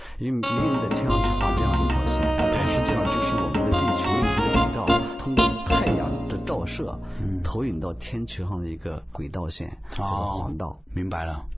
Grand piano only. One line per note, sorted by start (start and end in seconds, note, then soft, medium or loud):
0.57 0.81 G#3 medium
0.57 0.81 C4 medium
0.57 0.81 C#4 medium
0.57 0.81 D#4 medium
0.90 1.14 G#3 medium
0.90 1.14 C4 medium
0.90 1.14 C#4 medium
0.90 1.14 D#4 medium
1.23 1.41 G#3 medium
1.23 1.41 B3 medium
1.23 1.42 F4 medium
1.48 1.71 G#3 medium
1.48 1.72 B3 medium
1.48 1.72 F4 medium
1.81 1.89 G#3 medium
1.81 1.90 B3 medium
1.81 1.90 F4 medium
2.05 2.29 F#3 medium
2.05 2.29 A#3 medium
2.05 2.30 D#4 medium
2.39 2.56 F#3 medium
2.39 2.56 A#3 medium
2.39 2.56 D#4 medium
2.63 2.87 A3 medium
2.63 2.87 C4 medium
2.63 2.87 D#4 medium
2.97 3.14 A3 medium
2.97 3.14 C4 medium
2.97 3.15 D#4 medium
3.21 3.45 G#3 medium
3.21 3.45 C4 medium
3.21 3.45 C#4 medium
3.21 3.46 D#4 medium
3.55 3.78 G#3 medium
3.55 3.78 C4 medium
3.55 3.78 C#4 medium
3.55 3.79 D#4 loud
3.88 4.05 G#3 medium
3.88 4.05 C4 medium
3.88 4.06 C#4 medium
3.88 4.06 D#4 medium
4.12 4.36 G#3 medium
4.12 4.36 C4 medium
4.12 4.36 C#4 medium
4.12 4.37 F4 medium
4.45 4.54 G#3 medium
4.45 4.54 C4 medium
4.45 4.53 C#4 medium
4.45 4.55 D#4 medium
4.54 4.65 A#3 medium
4.54 4.65 C#4 medium
4.54 4.65 F4 medium
4.87 4.98 A#3 medium
4.87 4.98 C#4 medium
4.87 4.98 F4 medium
5.37 5.47 A#3 medium
5.37 5.48 C#4 medium
5.37 5.48 F4 medium
5.70 5.81 A#3 medium
5.70 5.81 C#4 medium
5.70 5.81 F4 medium
5.84 9.18 G#3 medium
5.84 9.20 C4 medium
5.88 9.22 C#4 medium
5.88 9.24 D#4 medium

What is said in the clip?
因为没人在天上去画这样一条线，而它实际上就是我们的地球运行的轨道，通过太阳的照射，嗯，投影到天球上的一个轨道线，叫哦，黄道，明白了。